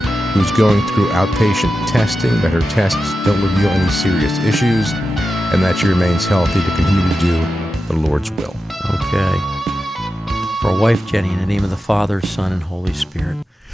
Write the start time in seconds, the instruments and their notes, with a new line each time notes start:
Already playing: transistor combo organ B4
0.03 fingered electric bass B1, overdriven electric guitar B2 F#3 B3 D4, transistor combo organ A3 D4 F#5, kick, crash
0.07 lead electric guitar E5
0.36 fingered electric bass A1, crash, low conga
0.40 lead electric guitar D5
0.54 snare
0.68 fingered electric bass B1, lead electric guitar C#5, snare, crash
0.84 fingered electric bass B2
1.01 crash, low conga
1.33 lead electric guitar B4, kick, crash
1.64 fingered electric bass A1, kick, crash, high conga
1.81 snare, high conga
1.96 fingered electric bass A1, lead electric guitar F#5, snare, crash, low conga
2.29 crash, high conga, low conga
2.45 high conga
2.61 fingered electric bass D2, overdriven electric guitar D3 F#3 A3 D4, transistor combo organ F#3 D4 E4 A4 E5, kick, crash
2.93 fingered electric bass D2, lead electric guitar E5, crash, low conga
3.10 snare
3.25 fingered electric bass A1, snare, crash
3.57 lead electric guitar G5, crash, low conga
3.73 fingered electric bass C#2
3.89 lead electric guitar F#5, kick, crash
4.05 fingered electric bass D2
4.20 fingered electric bass D3, lead electric guitar A5, kick, crash
4.37 snare, high conga
4.52 lead electric guitar G5, snare, crash, low conga
4.70 fingered electric bass A1
4.86 lead electric guitar F#5, crash, high conga, low conga
5.01 fingered electric bass B1, high conga
5.17 fingered electric bass A1, overdriven electric guitar A2 E3 A3 C#4 E4, transistor combo organ A3 C#4 C#5 E5, lead electric guitar E5, kick, crash
5.50 fingered electric bass F#1, crash, low conga
5.67 snare
5.81 fingered electric bass A1, snare, crash
5.99 fingered electric bass A2
6.14 crash, high conga, low conga
6.44 fingered electric bass E1, overdriven electric guitar E3 G3 B3, transistor combo organ G3 F#4 B4, lead electric guitar E5, kick, crash
6.49 overdriven electric guitar E4
6.78 fingered electric bass C#2, kick, crash, high conga
6.95 high conga
7.10 fingered electric bass E2, snare, crash, low conga
7.42 crash, high conga, low conga
7.58 high conga
7.74 fingered electric bass A1, kick, open hi-hat
8.06 fingered electric bass A2, kick
8.38 snare, open hi-hat
8.54 fingered electric bass A1
8.70 lead electric guitar E5
8.85 fingered electric bass C#2
9.01 lead electric guitar C#5, kick, open hi-hat
9.66 fingered electric bass C#2, snare, open hi-hat
9.96 fingered electric bass A1, lead electric guitar B4
10.28 fingered electric bass A2, lead electric guitar C#5, kick, open hi-hat
10.62 fingered electric bass A2, kick
10.94 snare, open hi-hat
11.11 fingered electric bass E2
11.43 fingered electric bass A1
11.59 kick, open hi-hat
11.90 fingered electric bass A1
12.23 fingered electric bass A1, snare, open hi-hat
12.87 fingered electric bass D2, kick, open hi-hat
13.19 fingered electric bass D3, kick